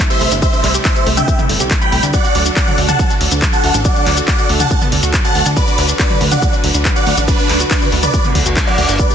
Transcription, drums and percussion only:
0.10 shaker
0.21 open hi-hat
0.32 closed hi-hat, shaker
0.42 kick, closed hi-hat, shaker
0.53 shaker
0.64 clap, open hi-hat
0.74 closed hi-hat, shaker
0.85 kick, clap, closed hi-hat, shaker
0.96 shaker
1.07 open hi-hat
1.17 closed hi-hat, mid tom, shaker
1.28 kick, closed hi-hat, shaker
1.39 mid tom, shaker
1.49 open hi-hat
1.60 closed hi-hat, shaker
1.71 kick, clap, closed hi-hat, shaker
1.82 shaker
1.92 open hi-hat
2.03 closed hi-hat, shaker
2.14 kick, closed hi-hat, shaker
2.24 shaker
2.35 open hi-hat
2.46 closed hi-hat, shaker
2.56 kick, clap, closed hi-hat, shaker
2.67 mid tom, shaker
2.78 open hi-hat
2.89 closed hi-hat, mid tom, shaker
2.99 kick, closed hi-hat, shaker
3.10 shaker
3.21 open hi-hat
3.31 closed hi-hat, shaker
3.42 kick, clap, closed hi-hat, shaker
3.53 shaker
3.64 open hi-hat
3.74 closed hi-hat, shaker
3.85 kick, closed hi-hat, shaker
3.96 shaker
4.07 clap, open hi-hat
4.17 closed hi-hat, shaker
4.28 kick, clap, closed hi-hat, shaker
4.39 shaker
4.49 open hi-hat
4.60 closed hi-hat, mid tom, shaker
4.71 kick, closed hi-hat, shaker
4.82 mid tom, shaker
4.92 open hi-hat
5.03 closed hi-hat, shaker
5.14 kick, clap, closed hi-hat, shaker
5.24 shaker
5.35 open hi-hat
5.46 closed hi-hat, shaker
5.57 kick, closed hi-hat, shaker
5.67 shaker
5.78 open hi-hat
5.89 closed hi-hat, shaker
5.99 kick, clap, closed hi-hat, shaker
6.10 mid tom, shaker
6.21 open hi-hat
6.32 closed hi-hat, mid tom, shaker
6.42 kick, closed hi-hat, shaker
6.53 shaker
6.64 open hi-hat
6.75 closed hi-hat, shaker
6.85 kick, clap, closed hi-hat, shaker
6.96 shaker
7.07 open hi-hat
7.17 closed hi-hat, shaker
7.28 kick, closed hi-hat, shaker
7.39 shaker
7.49 clap, open hi-hat
7.60 closed hi-hat, shaker
7.71 kick, clap, closed hi-hat, shaker
7.82 mid tom, shaker
7.92 open hi-hat
8.03 closed hi-hat, mid tom, shaker
8.14 kick, closed hi-hat, shaker
8.24 mid tom, shaker
8.35 kick, open hi-hat
8.46 closed hi-hat, shaker
8.57 kick, clap, closed hi-hat, shaker
8.67 shaker
8.78 open hi-hat
8.89 closed hi-hat, shaker
8.99 kick, closed hi-hat, shaker
9.10 shaker

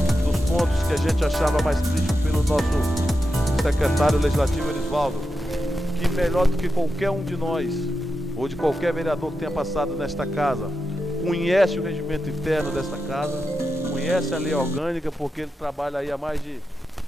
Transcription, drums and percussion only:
0.09 kick, closed hi-hat, mid tom, muted conga, shaker
0.22 shaker
0.34 kick, low conga, shaker
0.47 closed hi-hat, muted conga, shaker
0.59 kick, closed hi-hat, shaker
0.72 muted conga, shaker
0.83 shaker
0.97 closed hi-hat, muted conga, high conga, shaker
1.08 kick, closed hi-hat, shaker
1.22 closed hi-hat, muted conga, shaker
1.33 shaker
1.47 closed hi-hat, shaker
1.58 kick, cross-stick, closed hi-hat, muted conga, high conga, low conga, shaker
1.72 closed hi-hat, shaker
1.84 muted conga, shaker
1.96 closed hi-hat, high conga, shaker
2.08 kick, closed hi-hat, muted conga, shaker
2.22 shaker
2.34 kick, mid tom, high conga, low conga, shaker
2.47 closed hi-hat, muted conga, high conga, shaker
2.59 kick, cross-stick, closed hi-hat, shaker
2.72 closed hi-hat, muted conga, shaker
2.83 shaker
2.97 closed hi-hat, muted conga, high conga, shaker
3.09 kick, closed hi-hat, shaker
3.22 closed hi-hat, muted conga, shaker
3.34 mid tom, high conga, shaker
3.47 closed hi-hat, low conga, shaker
3.59 kick, cross-stick, closed hi-hat, high conga, shaker
3.72 closed hi-hat, shaker
3.84 muted conga, low conga, shaker
3.97 closed hi-hat, high conga, low conga, shaker
4.09 kick, closed hi-hat, mid tom, shaker
4.22 closed hi-hat, shaker
4.34 kick, low conga, shaker
4.47 closed hi-hat, muted conga, shaker

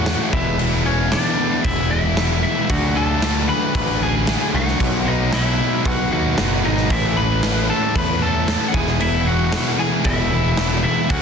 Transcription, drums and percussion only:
0.06 snare, crash
0.33 kick
0.59 crash
1.12 snare, crash
1.65 kick, crash
2.17 snare, crash
2.70 kick, crash
3.22 snare, crash
3.75 kick, crash
4.27 snare, crash
4.68 snare
4.80 kick, crash
5.33 snare, crash
5.85 kick, crash
6.38 snare, crash
6.77 snare
6.90 kick, crash
7.43 snare, crash
7.95 kick, crash
8.48 snare, crash
8.74 kick
8.87 snare
9.00 crash
9.52 snare, crash
10.04 kick, crash
10.57 snare, crash
11.10 kick, crash

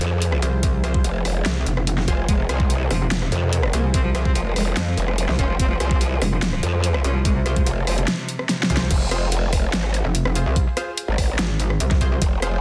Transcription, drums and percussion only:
0.01 closed hi-hat
0.22 closed hi-hat
0.32 cross-stick
0.42 closed hi-hat
0.63 kick, closed hi-hat
0.84 cross-stick, closed hi-hat
0.94 kick
1.04 closed hi-hat
1.25 cross-stick, open hi-hat
1.46 snare, closed hi-hat
1.66 closed hi-hat
1.77 cross-stick
1.87 closed hi-hat
1.98 snare
2.08 kick, closed hi-hat
2.29 kick, closed hi-hat
2.49 cross-stick, closed hi-hat
2.60 kick
2.70 closed hi-hat
2.91 cross-stick, open hi-hat
3.11 snare, closed hi-hat
3.22 cross-stick
3.32 closed hi-hat
3.53 closed hi-hat
3.63 cross-stick
3.73 closed hi-hat
3.94 kick, closed hi-hat
4.15 cross-stick, closed hi-hat
4.25 kick
4.35 closed hi-hat
4.56 cross-stick, open hi-hat
4.77 snare, closed hi-hat
4.97 closed hi-hat
5.08 cross-stick
5.18 closed hi-hat
5.29 snare
5.39 kick, closed hi-hat
5.60 kick, closed hi-hat
5.80 cross-stick, closed hi-hat
5.91 kick
6.01 closed hi-hat
6.22 cross-stick, open hi-hat
6.42 snare, closed hi-hat
6.53 cross-stick
6.63 closed hi-hat
6.84 closed hi-hat
6.94 cross-stick
7.04 closed hi-hat
7.25 kick, closed hi-hat
7.46 cross-stick, closed hi-hat
7.56 kick, closed hi-hat
7.66 closed hi-hat
7.87 cross-stick, open hi-hat
7.98 closed hi-hat
8.08 snare, closed hi-hat
8.29 closed hi-hat
8.39 cross-stick
8.49 snare, closed hi-hat
8.63 snare
8.70 kick, closed hi-hat
8.77 snare
8.91 kick, closed hi-hat, crash
9.11 cross-stick, closed hi-hat
9.32 closed hi-hat
9.53 kick, cross-stick, open hi-hat
9.73 snare, closed hi-hat
9.84 cross-stick
9.94 closed hi-hat
10.15 closed hi-hat
10.25 cross-stick
10.35 closed hi-hat
10.56 kick, closed hi-hat
10.77 cross-stick, closed hi-hat
10.98 closed hi-hat
11.18 kick, cross-stick, open hi-hat
11.39 snare, closed hi-hat
11.60 closed hi-hat
11.70 cross-stick
11.80 closed hi-hat
11.91 kick, snare
12.01 kick, closed hi-hat
12.22 kick, closed hi-hat
12.42 cross-stick, closed hi-hat

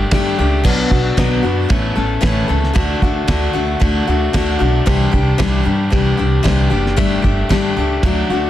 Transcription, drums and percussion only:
0.11 kick, snare, ride bell
0.65 kick, crash
0.91 kick
1.18 kick, snare, ride bell
1.70 kick, ride bell
2.23 kick, snare, ride bell
2.64 snare
2.76 kick, ride bell
3.02 kick
3.28 kick, snare, ride bell
3.81 kick, ride bell
4.34 kick, snare, ride bell
4.87 kick, ride bell
5.13 kick
5.40 kick, snare, ride bell
5.93 kick, ride bell
6.45 kick, snare, ride bell
6.86 snare
6.98 kick, ride bell
7.24 kick
7.50 kick, snare, ride bell
8.03 kick, ride bell

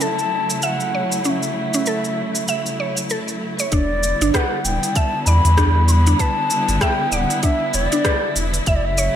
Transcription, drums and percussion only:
0.01 cabasa
0.19 cabasa
0.50 cabasa
0.62 cabasa
0.80 cabasa
1.12 cabasa
1.25 cabasa
1.43 cabasa
1.74 cabasa
1.86 cabasa
2.04 cabasa
2.35 cabasa
2.48 cabasa
2.66 cabasa
2.97 cabasa
3.10 cabasa
3.28 cabasa
3.59 cabasa
3.72 kick, open hi-hat, cabasa
4.03 cabasa
4.21 open hi-hat, cabasa
4.34 kick, cross-stick, open hi-hat, cabasa
4.65 cabasa
4.83 open hi-hat, cabasa
4.96 kick, open hi-hat, cabasa
5.27 cabasa
5.45 open hi-hat, cabasa
5.58 kick, cross-stick, open hi-hat, cabasa
5.88 open hi-hat, cabasa
6.07 open hi-hat, cabasa
6.19 kick, open hi-hat, cabasa
6.50 cabasa
6.69 open hi-hat, cabasa
6.81 kick, cross-stick, open hi-hat, cabasa
7.12 cabasa
7.30 open hi-hat, cabasa
7.43 kick, open hi-hat, cabasa
7.74 cabasa
7.92 open hi-hat, cabasa
8.05 kick, cross-stick, open hi-hat, cabasa
8.36 open hi-hat, cabasa
8.54 open hi-hat, cabasa
8.66 kick, open hi-hat, cabasa
8.98 cabasa

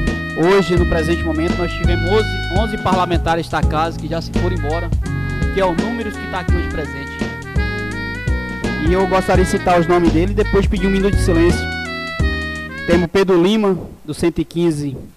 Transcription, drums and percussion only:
0.07 snare, closed hi-hat
0.30 closed hi-hat
0.43 closed hi-hat
0.65 closed hi-hat
0.77 kick, closed hi-hat
0.99 closed hi-hat
1.13 closed hi-hat
1.35 closed hi-hat
1.48 snare, closed hi-hat
1.71 closed hi-hat
1.84 kick, closed hi-hat
2.07 closed hi-hat
2.20 closed hi-hat
2.43 closed hi-hat
2.56 kick, closed hi-hat
2.78 snare, closed hi-hat
2.92 snare, closed hi-hat
3.14 kick, closed hi-hat
3.28 closed hi-hat
3.50 closed hi-hat
3.63 kick, closed hi-hat
3.85 closed hi-hat
3.99 closed hi-hat
4.21 closed hi-hat
4.34 snare, closed hi-hat
4.57 closed hi-hat
4.70 closed hi-hat
4.92 kick, closed hi-hat
5.06 closed hi-hat
5.30 closed hi-hat
5.42 kick, closed hi-hat
5.64 closed hi-hat
5.78 snare, closed hi-hat
6.01 closed hi-hat
6.14 closed hi-hat
6.36 closed hi-hat
6.48 kick, closed hi-hat
6.71 closed hi-hat
6.85 closed hi-hat
7.07 closed hi-hat
7.19 snare, closed hi-hat
7.42 closed hi-hat
7.56 kick, closed hi-hat
7.78 closed hi-hat
7.91 closed hi-hat
8.15 closed hi-hat
8.27 kick, closed hi-hat
8.49 snare, closed hi-hat
8.64 snare, closed hi-hat
8.86 kick, closed hi-hat
9.00 closed hi-hat
9.22 closed hi-hat
9.35 kick, closed hi-hat
9.57 closed hi-hat
9.70 closed hi-hat
9.93 closed hi-hat
10.05 snare, closed hi-hat
10.28 closed hi-hat
10.41 closed hi-hat
10.64 kick, closed hi-hat
10.76 closed hi-hat
11.00 closed hi-hat
11.13 kick, closed hi-hat
11.35 closed hi-hat
11.49 snare, closed hi-hat
11.72 closed hi-hat
11.85 closed hi-hat
12.07 closed hi-hat
12.20 kick, closed hi-hat
12.42 closed hi-hat
12.55 closed hi-hat
12.78 closed hi-hat
12.90 snare, closed hi-hat

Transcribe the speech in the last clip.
hoje, no presente momento, nós tivemos 11, 11 parlamentares da casa que já se foram embora, que é o número que está aqui hoje presente. E eu gostaria de citar os nomes dele e depois pedir um minuto de silêncio. Temos Pedro Lima, do 115